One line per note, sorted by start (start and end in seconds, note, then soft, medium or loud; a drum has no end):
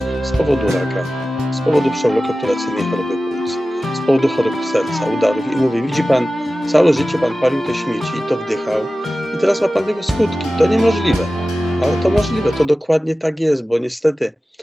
0.00 0.65 C2 loud
0.00 1.39 C3 medium
0.00 0.16 G3 medium
0.00 0.16 C4 medium
0.00 1.71 C4 medium
0.00 0.16 E4 medium
0.00 1.72 E4 medium
0.00 1.71 G4 medium
0.00 1.36 C5 medium
0.00 1.72 C5 medium
0.00 0.13 C5 medium
0.14 0.52 C4 soft
0.14 0.51 E4 soft
0.14 0.49 C5 medium
0.34 1.02 E4 medium
0.34 kick medium
0.34 closed hi-hat medium
0.50 0.68 C4 soft
0.50 0.69 E4 soft
0.50 0.69 C5 medium
0.68 1.03 C3 medium
0.68 1.34 C3 medium
0.68 1.02 G3 medium
0.68 1.04 C4 medium
0.68 1.04 E4 medium
0.68 1.05 C5 medium
0.68 snare loud
0.68 closed hi-hat medium
0.68 shaker medium
1.04 1.21 G3 medium
1.04 1.22 C4 medium
1.04 1.21 E4 medium
1.04 1.19 C5 medium
1.04 closed hi-hat medium
1.20 1.58 C4 medium
1.20 1.57 E4 medium
1.20 1.56 C5 medium
1.38 1.71 C3 medium
1.38 1.73 C4 medium
1.38 closed hi-hat medium
1.56 1.75 E4 soft
1.56 1.75 C5 medium
1.56 shaker soft
1.61 1.74 C4 soft
1.73 3.81 F3 medium
1.73 1.92 F3 medium
1.73 1.92 A3 medium
1.73 3.81 C4 medium
1.73 1.92 C4 medium
1.73 2.06 D4 medium
1.73 1.92 F4 medium
1.73 3.81 G4 medium
1.73 3.81 A4 medium
1.77 1.90 G4 loud
1.91 2.27 C4 soft
1.91 2.26 F4 soft
1.91 2.24 G4 medium
2.09 2.45 C4 medium
2.25 2.43 C4 soft
2.25 2.44 F4 soft
2.25 2.43 G4 medium
2.43 2.78 A3 medium
2.43 2.79 C4 medium
2.43 2.77 E4 medium
2.43 2.79 G4 medium
2.78 2.96 F3 medium
2.78 2.96 A3 medium
2.78 2.97 C4 medium
2.78 3.83 F4 loud
2.78 2.97 F4 medium
2.78 2.94 G4 loud
2.96 3.31 F4 medium
2.96 3.30 G4 medium
3.00 3.32 C4 medium
3.31 3.46 C4 soft
3.31 3.47 F4 medium
3.31 3.48 G4 medium
3.46 3.82 A3 medium
3.46 3.83 C4 medium
3.46 3.83 F4 medium
3.46 3.83 G4 medium
3.82 4.00 C3 medium
3.82 4.00 E3 medium
3.82 4.00 G3 medium
3.82 5.90 C4 medium
3.82 4.01 C4 medium
3.82 5.90 D4 medium
3.82 4.00 D4 medium
3.82 5.90 E4 medium
3.82 5.90 G4 medium
3.82 4.16 G4 loud
3.82 3.99 G4 loud
4.00 4.37 G3 soft
4.00 4.36 C4 soft
4.00 4.34 D4 medium
4.00 4.34 G4 medium
4.19 4.53 E4 medium
4.35 4.50 G3 soft
4.35 4.52 C4 soft
4.35 4.53 D4 medium
4.35 4.53 G4 medium
4.52 4.86 G3 medium
4.52 4.87 C4 medium
4.52 4.87 D4 medium
4.52 4.89 E4 medium
4.52 4.87 G4 medium
4.86 5.05 C3 medium
4.86 5.05 E3 medium
4.86 5.05 G3 medium
4.86 5.05 C4 medium
4.86 5.62 D4 medium
4.86 5.04 D4 medium
4.86 5.03 G4 medium
5.05 5.40 G3 medium
5.05 5.40 C4 medium
5.05 5.39 D4 medium
5.05 5.38 G4 medium
5.39 5.55 G3 medium
5.39 5.56 C4 medium
5.39 5.57 D4 medium
5.39 5.57 G4 medium
5.56 5.92 G3 medium
5.56 5.92 C4 medium
5.56 5.93 D4 medium
5.56 5.93 G4 medium
5.92 6.10 A#2 medium
5.92 6.10 D3 loud
5.92 7.99 F3 medium
5.92 6.10 F3 medium
5.92 7.99 A#3 medium
5.92 6.10 A#3 loud
5.92 6.93 D4 loud
5.92 7.99 D4 medium
5.92 6.09 D4 medium
5.92 7.99 A#4 medium
5.92 6.08 A#4 medium
6.09 6.46 F3 soft
6.09 6.45 A#3 soft
6.09 6.45 D4 medium
6.09 6.44 A#4 medium
6.45 6.61 F3 soft
6.45 6.62 A#3 soft
6.45 6.63 D4 medium
6.45 6.62 A#4 medium
6.62 6.97 F3 medium
6.62 6.97 A#3 medium
6.62 6.97 D4 medium
6.62 6.98 A#4 medium
6.97 7.14 A#2 medium
6.97 7.14 D3 medium
6.97 7.15 F3 medium
6.97 7.15 A#3 medium
6.97 7.15 D4 medium
6.97 7.29 E4 loud
6.97 7.13 A#4 medium
7.14 7.51 F3 medium
7.14 7.50 A#3 medium
7.14 7.50 D4 medium
7.14 7.48 A#4 medium
7.31 7.65 F4 loud
7.49 7.65 F3 soft
7.49 7.66 A#3 soft
7.49 7.67 D4 medium
7.49 7.66 A#4 medium
7.66 8.01 F3 medium
7.66 8.02 A#3 medium
7.66 8.02 D4 medium
7.66 8.01 F4 medium
7.66 8.03 A#4 medium
8.01 8.18 D#3 medium
8.01 8.19 G3 medium
8.01 10.08 A#3 medium
8.01 8.19 A#3 medium
8.01 10.08 D#4 loud
8.01 8.19 D#4 medium
8.01 9.08 G4 loud
8.01 10.08 G4 medium
8.01 8.17 G4 loud
8.01 10.08 A#4 medium
8.18 8.54 A#3 medium
8.18 8.53 D#4 medium
8.18 8.50 G4 medium
8.52 8.69 A#3 soft
8.52 8.70 D#4 soft
8.52 8.70 G4 medium
8.69 9.04 G3 medium
8.69 9.05 A#3 medium
8.69 9.05 D#4 medium
8.73 9.06 G4 medium
9.04 9.22 D#3 medium
9.04 9.23 G3 medium
9.04 9.23 A#3 medium
9.04 9.23 D#4 medium
9.04 9.22 G4 medium
9.04 9.79 A#4 loud
9.23 9.59 A#3 soft
9.23 9.59 D#4 medium
9.23 9.58 G4 medium
9.59 9.75 A#3 soft
9.59 9.76 D#4 medium
9.59 9.76 G4 medium
9.75 10.10 G3 medium
9.75 10.10 A#3 medium
9.75 10.11 D#4 medium
9.75 10.11 G4 medium
10.09 10.79 F2 loud
10.09 11.10 F2 loud
10.09 10.79 C3 loud
10.09 12.16 F3 medium
10.09 10.27 F3 medium
10.09 10.27 A3 medium
10.09 12.15 C4 medium
10.09 10.28 C4 medium
10.09 10.42 D4 medium
10.09 10.28 F4 medium
10.09 12.16 G4 medium
10.09 10.27 G4 medium
10.09 12.16 A4 medium
10.09 kick loud
10.09 crash loud
10.09 shaker medium
10.27 10.63 F4 soft
10.27 10.62 G4 medium
10.27 shaker soft
10.32 10.64 C4 soft
10.44 10.79 A3 medium
10.44 10.80 C4 medium
10.44 10.81 F4 medium
10.44 ride medium
10.48 10.77 F3 medium
10.63 10.79 C4 soft
10.63 10.80 F4 soft
10.63 10.80 G4 medium
10.78 11.15 F3 medium
10.78 11.14 A3 medium
10.78 11.14 C4 medium
10.78 11.13 E4 medium
10.78 ride medium
10.82 11.12 F4 medium
10.82 11.16 G4 medium
11.13 12.18 F2 loud
11.13 12.18 F2 medium
11.13 12.15 C3 medium
11.13 11.31 F3 medium
11.13 11.32 A3 medium
11.13 11.32 C4 medium
11.13 12.14 F4 loud
11.13 11.31 F4 medium
11.13 11.30 G4 medium
11.13 kick medium
11.13 snare loud
11.13 ride medium
11.13 shaker loud
11.31 11.68 C4 soft
11.31 11.67 F4 medium
11.31 11.66 G4 medium
11.48 ride medium
11.48 shaker soft
11.67 11.84 C4 soft
11.67 11.84 F4 soft
11.67 11.84 G4 medium
11.83 12.17 F3 medium
11.83 12.18 A3 medium
11.83 12.19 C4 medium
11.83 12.19 F4 medium
11.83 12.19 G4 medium
11.83 ride medium
12.17 12.65 C2 loud
12.17 12.35 C3 medium
12.17 12.36 E3 medium
12.17 12.36 G3 medium
12.17 12.65 C4 medium
12.17 12.36 C4 medium
12.17 12.65 D4 medium
12.17 12.36 D4 loud
12.17 12.65 E4 medium
12.17 12.51 E4 loud
12.17 12.49 G4 loud
12.17 12.65 G4 medium
12.17 12.35 G4 medium
12.17 kick loud
12.17 ride medium
12.17 shaker loud
12.36 12.65 G3 medium
12.36 12.65 C4 medium
12.36 12.65 D4 medium
12.36 12.65 G4 medium
12.36 shaker soft
12.52 12.65 G3 medium
12.52 12.65 C4 medium
12.52 12.65 E4 medium
12.52 ride medium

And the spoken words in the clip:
z powodu raka, z powodu przewlekłej obturacyjnej choroby płuc, z powodu chorób serca, udarów i mówi, widzi pan, całe życie pan palił te śmieci i to wdychał i teraz ma pan tego skutki. To niemożliwe. No, ale to możliwe, to dokładnie tak jest, bo niestety